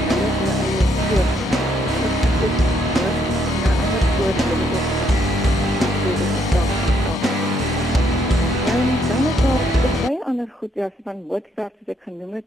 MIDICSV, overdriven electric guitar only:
0, 0, Header, 1, 3, 480
1, 0, Start_track
1, 0, Key_signature, -3, "minor"
1, 0, Tempo, 715990
1, 1495, Time_signature, 4, 2, 24, 8
1, 6767, End_track
2, 0, Start_track
2, 0, Title_t, "Overdriven electric guitar"
2, 0, Program_c, 0, 29
2, 0, Note_on_c, 0, 63, 85
2, 52, Note_on_c, 0, 36, 87
2, 58, Note_on_c, 0, 43, 96
2, 65, Note_on_c, 0, 48, 94
2, 67, Note_on_c, 0, 55, 99
2, 68, Note_off_c, 0, 63, 0
2, 71, Note_on_c, 0, 63, 104
2, 408, Note_off_c, 0, 63, 0
2, 410, Note_off_c, 0, 55, 0
2, 411, Note_off_c, 0, 48, 0
2, 413, Note_off_c, 0, 43, 0
2, 654, Note_off_c, 0, 36, 0
2, 654, Note_on_c, 0, 63, 86
2, 664, Note_on_c, 0, 55, 70
2, 672, Note_on_c, 0, 48, 59
2, 771, Note_off_c, 0, 48, 0
2, 771, Note_on_c, 0, 43, 62
2, 777, Note_off_c, 0, 55, 0
2, 779, Note_on_c, 0, 48, 82
2, 784, Note_off_c, 0, 63, 0
2, 785, Note_on_c, 0, 55, 84
2, 792, Note_on_c, 0, 63, 89
2, 887, Note_off_c, 0, 63, 0
2, 891, Note_off_c, 0, 48, 0
2, 891, Note_off_c, 0, 55, 0
2, 894, Note_off_c, 0, 43, 0
2, 1005, Note_on_c, 0, 36, 103
2, 1010, Note_on_c, 0, 43, 91
2, 1015, Note_on_c, 0, 48, 100
2, 1020, Note_on_c, 0, 55, 97
2, 1027, Note_on_c, 0, 63, 89
2, 1243, Note_off_c, 0, 43, 0
2, 1247, Note_off_c, 0, 48, 0
2, 1251, Note_on_c, 0, 43, 82
2, 1255, Note_on_c, 0, 48, 85
2, 1256, Note_off_c, 0, 55, 0
2, 1258, Note_off_c, 0, 63, 0
2, 1264, Note_on_c, 0, 55, 76
2, 1266, Note_on_c, 0, 63, 82
2, 1360, Note_off_c, 0, 63, 0
2, 1368, Note_on_c, 0, 63, 82
2, 1370, Note_off_c, 0, 55, 0
2, 1379, Note_on_c, 0, 55, 88
2, 1380, Note_off_c, 0, 48, 0
2, 1388, Note_on_c, 0, 48, 69
2, 1475, Note_off_c, 0, 36, 0
2, 1477, Note_off_c, 0, 63, 0
2, 1478, Note_off_c, 0, 43, 0
2, 1482, Note_off_c, 0, 55, 0
2, 1487, Note_off_c, 0, 48, 0
2, 1489, Note_on_c, 0, 39, 106
2, 1495, Note_on_c, 0, 46, 104
2, 1497, Note_on_c, 0, 51, 100
2, 1501, Note_on_c, 0, 54, 101
2, 1504, Note_on_c, 0, 58, 97
2, 1508, Note_on_c, 0, 63, 116
2, 1842, Note_off_c, 0, 63, 0
2, 1850, Note_on_c, 0, 63, 65
2, 1852, Note_off_c, 0, 58, 0
2, 1855, Note_off_c, 0, 54, 0
2, 1855, Note_on_c, 0, 58, 69
2, 1861, Note_off_c, 0, 51, 0
2, 1863, Note_on_c, 0, 54, 73
2, 1869, Note_on_c, 0, 51, 68
2, 1952, Note_off_c, 0, 39, 0
2, 1958, Note_off_c, 0, 46, 0
2, 1960, Note_on_c, 0, 39, 96
2, 1961, Note_off_c, 0, 51, 0
2, 1965, Note_off_c, 0, 54, 0
2, 1966, Note_on_c, 0, 46, 95
2, 1969, Note_on_c, 0, 51, 102
2, 1971, Note_off_c, 0, 58, 0
2, 1971, Note_off_c, 0, 63, 0
2, 1973, Note_on_c, 0, 54, 92
2, 1973, Note_on_c, 0, 58, 107
2, 1979, Note_on_c, 0, 63, 102
2, 2319, Note_off_c, 0, 63, 0
2, 2322, Note_off_c, 0, 58, 0
2, 2324, Note_off_c, 0, 54, 0
2, 2325, Note_off_c, 0, 51, 0
2, 2565, Note_on_c, 0, 63, 79
2, 2566, Note_off_c, 0, 39, 0
2, 2569, Note_off_c, 0, 46, 0
2, 2572, Note_on_c, 0, 58, 77
2, 2575, Note_on_c, 0, 54, 64
2, 2582, Note_on_c, 0, 51, 64
2, 2675, Note_off_c, 0, 51, 0
2, 2683, Note_off_c, 0, 54, 0
2, 2683, Note_on_c, 0, 51, 73
2, 2690, Note_off_c, 0, 58, 0
2, 2691, Note_on_c, 0, 54, 86
2, 2693, Note_off_c, 0, 63, 0
2, 2698, Note_on_c, 0, 58, 85
2, 2701, Note_on_c, 0, 63, 89
2, 2801, Note_off_c, 0, 63, 0
2, 2802, Note_off_c, 0, 58, 0
2, 2803, Note_off_c, 0, 54, 0
2, 2805, Note_off_c, 0, 51, 0
2, 2914, Note_on_c, 0, 39, 96
2, 2920, Note_on_c, 0, 46, 99
2, 2924, Note_on_c, 0, 51, 101
2, 2929, Note_on_c, 0, 54, 110
2, 2931, Note_on_c, 0, 58, 99
2, 2934, Note_on_c, 0, 63, 102
2, 3150, Note_off_c, 0, 51, 0
2, 3157, Note_off_c, 0, 54, 0
2, 3158, Note_on_c, 0, 51, 65
2, 3165, Note_off_c, 0, 58, 0
2, 3165, Note_on_c, 0, 54, 73
2, 3170, Note_off_c, 0, 63, 0
2, 3173, Note_on_c, 0, 58, 92
2, 3178, Note_on_c, 0, 63, 84
2, 3276, Note_off_c, 0, 63, 0
2, 3283, Note_off_c, 0, 58, 0
2, 3284, Note_on_c, 0, 63, 80
2, 3288, Note_off_c, 0, 54, 0
2, 3291, Note_on_c, 0, 58, 76
2, 3295, Note_off_c, 0, 51, 0
2, 3296, Note_on_c, 0, 54, 68
2, 3303, Note_on_c, 0, 51, 72
2, 3389, Note_off_c, 0, 39, 0
2, 3392, Note_off_c, 0, 46, 0
2, 3394, Note_off_c, 0, 63, 0
2, 3397, Note_off_c, 0, 58, 0
2, 3400, Note_off_c, 0, 54, 0
2, 3402, Note_on_c, 0, 43, 107
2, 3404, Note_off_c, 0, 51, 0
2, 3407, Note_on_c, 0, 50, 99
2, 3410, Note_on_c, 0, 55, 106
2, 3415, Note_on_c, 0, 58, 106
2, 3418, Note_on_c, 0, 62, 105
2, 3419, Note_on_c, 0, 67, 109
2, 3763, Note_off_c, 0, 62, 0
2, 3763, Note_off_c, 0, 67, 0
2, 3766, Note_on_c, 0, 67, 80
2, 3768, Note_off_c, 0, 58, 0
2, 3771, Note_on_c, 0, 62, 79
2, 3776, Note_on_c, 0, 58, 70
2, 3780, Note_off_c, 0, 55, 0
2, 3783, Note_on_c, 0, 55, 60
2, 3878, Note_off_c, 0, 43, 0
2, 3884, Note_off_c, 0, 50, 0
2, 3886, Note_on_c, 0, 43, 101
2, 3891, Note_off_c, 0, 58, 0
2, 3892, Note_on_c, 0, 50, 91
2, 3893, Note_off_c, 0, 55, 0
2, 3894, Note_off_c, 0, 62, 0
2, 3895, Note_on_c, 0, 55, 103
2, 3899, Note_on_c, 0, 58, 106
2, 3902, Note_on_c, 0, 62, 100
2, 3904, Note_off_c, 0, 67, 0
2, 3907, Note_on_c, 0, 67, 95
2, 4243, Note_off_c, 0, 62, 0
2, 4245, Note_off_c, 0, 58, 0
2, 4246, Note_off_c, 0, 67, 0
2, 4251, Note_off_c, 0, 55, 0
2, 4485, Note_on_c, 0, 67, 88
2, 4489, Note_off_c, 0, 43, 0
2, 4490, Note_on_c, 0, 62, 70
2, 4492, Note_off_c, 0, 50, 0
2, 4497, Note_on_c, 0, 58, 69
2, 4500, Note_on_c, 0, 55, 65
2, 4600, Note_off_c, 0, 55, 0
2, 4603, Note_on_c, 0, 55, 77
2, 4605, Note_off_c, 0, 58, 0
2, 4612, Note_off_c, 0, 62, 0
2, 4613, Note_on_c, 0, 58, 88
2, 4619, Note_off_c, 0, 67, 0
2, 4620, Note_on_c, 0, 62, 77
2, 4621, Note_on_c, 0, 67, 83
2, 4724, Note_off_c, 0, 62, 0
2, 4727, Note_off_c, 0, 58, 0
2, 4727, Note_off_c, 0, 67, 0
2, 4731, Note_off_c, 0, 55, 0
2, 4840, Note_on_c, 0, 43, 88
2, 4846, Note_on_c, 0, 50, 98
2, 4850, Note_on_c, 0, 55, 95
2, 4853, Note_on_c, 0, 58, 101
2, 4856, Note_on_c, 0, 62, 114
2, 4861, Note_on_c, 0, 67, 104
2, 5084, Note_off_c, 0, 55, 0
2, 5085, Note_off_c, 0, 58, 0
2, 5087, Note_on_c, 0, 55, 80
2, 5091, Note_off_c, 0, 62, 0
2, 5093, Note_on_c, 0, 58, 89
2, 5099, Note_on_c, 0, 62, 87
2, 5103, Note_off_c, 0, 67, 0
2, 5106, Note_on_c, 0, 67, 88
2, 5205, Note_off_c, 0, 67, 0
2, 5207, Note_off_c, 0, 62, 0
2, 5207, Note_on_c, 0, 67, 73
2, 5211, Note_off_c, 0, 58, 0
2, 5215, Note_on_c, 0, 62, 81
2, 5219, Note_on_c, 0, 58, 71
2, 5220, Note_off_c, 0, 55, 0
2, 5223, Note_on_c, 0, 55, 66
2, 5313, Note_off_c, 0, 43, 0
2, 5315, Note_off_c, 0, 50, 0
2, 5320, Note_off_c, 0, 62, 0
2, 5322, Note_off_c, 0, 58, 0
2, 5326, Note_on_c, 0, 40, 99
2, 5333, Note_on_c, 0, 47, 102
2, 5335, Note_off_c, 0, 55, 0
2, 5338, Note_on_c, 0, 52, 109
2, 5339, Note_on_c, 0, 55, 117
2, 5342, Note_on_c, 0, 59, 124
2, 5343, Note_off_c, 0, 67, 0
2, 5346, Note_on_c, 0, 64, 102
2, 5677, Note_off_c, 0, 64, 0
2, 5683, Note_off_c, 0, 59, 0
2, 5685, Note_on_c, 0, 64, 76
2, 5691, Note_on_c, 0, 59, 74
2, 5694, Note_off_c, 0, 52, 0
2, 5694, Note_off_c, 0, 55, 0
2, 5696, Note_on_c, 0, 55, 67
2, 5702, Note_on_c, 0, 52, 59
2, 5796, Note_off_c, 0, 40, 0
2, 5803, Note_off_c, 0, 47, 0
2, 5804, Note_off_c, 0, 52, 0
2, 5805, Note_on_c, 0, 40, 100
2, 5811, Note_on_c, 0, 47, 86
2, 5812, Note_on_c, 0, 52, 92
2, 5813, Note_off_c, 0, 55, 0
2, 5815, Note_off_c, 0, 59, 0
2, 5816, Note_on_c, 0, 55, 84
2, 5818, Note_off_c, 0, 64, 0
2, 5823, Note_on_c, 0, 59, 87
2, 5826, Note_on_c, 0, 64, 105
2, 6163, Note_off_c, 0, 64, 0
2, 6164, Note_off_c, 0, 55, 0
2, 6165, Note_off_c, 0, 59, 0
2, 6166, Note_off_c, 0, 52, 0
2, 6406, Note_on_c, 0, 64, 81
2, 6410, Note_off_c, 0, 40, 0
2, 6412, Note_on_c, 0, 59, 73
2, 6413, Note_off_c, 0, 47, 0
2, 6417, Note_on_c, 0, 55, 66
2, 6423, Note_on_c, 0, 52, 59
2, 6517, Note_off_c, 0, 52, 0
2, 6522, Note_off_c, 0, 55, 0
2, 6525, Note_on_c, 0, 52, 74
2, 6530, Note_on_c, 0, 55, 76
2, 6531, Note_off_c, 0, 59, 0
2, 6534, Note_off_c, 0, 64, 0
2, 6539, Note_on_c, 0, 59, 83
2, 6542, Note_on_c, 0, 64, 77
2, 6647, Note_off_c, 0, 64, 0
2, 6649, Note_off_c, 0, 55, 0
2, 6649, Note_off_c, 0, 59, 0
2, 6652, Note_off_c, 0, 52, 0
2, 6767, End_track
3, 0, Start_track
3, 0, Title_t, "Muted overdriven electric guitar strokes"
3, 416, Note_on_c, 9, 29, 55
3, 483, Note_off_c, 9, 29, 0
3, 895, Note_on_c, 9, 29, 45
3, 962, Note_off_c, 9, 29, 0
3, 2327, Note_on_c, 9, 29, 56
3, 2394, Note_off_c, 9, 29, 0
3, 2809, Note_on_c, 9, 29, 48
3, 2876, Note_off_c, 9, 29, 0
3, 4248, Note_on_c, 9, 29, 56
3, 4315, Note_off_c, 9, 29, 0
3, 4730, Note_on_c, 9, 29, 43
3, 4797, Note_off_c, 9, 29, 0
3, 6171, Note_on_c, 9, 29, 57
3, 6238, Note_off_c, 9, 29, 0
3, 6655, Note_on_c, 9, 29, 48
3, 6722, Note_off_c, 9, 29, 0
3, 6767, End_track
0, 0, End_of_file